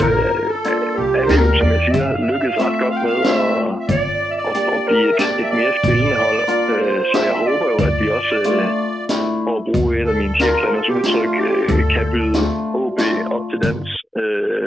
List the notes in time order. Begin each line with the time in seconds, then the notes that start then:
0.00 A#1 A#4, kick
0.40 A#4
0.47 A4
0.64 A#3 D4 F4, closed hi-hat
0.96 C2 G4
1.21 C5
1.26 D2 A#3 D4 G4 A#4, snare, closed hi-hat
1.59 E2 D5
1.92 F1 E5, kick, closed hi-hat
2.00 F5
2.07 E5
2.15 F5
2.22 E5
2.32 F5
2.40 E5
2.47 F5
2.57 A3 C4 F4 E5, closed hi-hat
2.90 F5
2.97 G5
3.05 F5
3.21 A3 C4 F4 E5, snare, closed hi-hat
3.80 E5
3.88 G1 D5, kick, closed hi-hat
4.31 E5
4.36 D5
4.54 A#3 D4 G4, closed hi-hat
4.87 A#4
5.12 E5
5.18 A#3 D4 G4 D5, snare, closed hi-hat
5.42 E5
5.50 D5
5.84 A#1, kick, closed hi-hat
6.47 A#3 D4 F4, closed hi-hat
6.81 C5
7.14 A#3 D4 F4 E5, snare, closed hi-hat
7.46 D5
7.79 D2 D5, kick, closed hi-hat
8.44 A3 D4 F4, closed hi-hat
9.09 A3 D4 E4, snare, closed hi-hat
9.74 D2, kick, closed hi-hat
10.04 A4
10.39 F3 D4 F4 A#4, snare, closed hi-hat
10.72 A4
10.87 G4
11.03 A3 D4 F4, snare, closed hi-hat
11.37 G4
11.69 D2 A4, kick, closed hi-hat
12.17 A4
12.34 A3 D4 F4, snare, closed hi-hat
12.98 A3 D4 F4, snare, closed hi-hat
13.63 G1, kick, closed hi-hat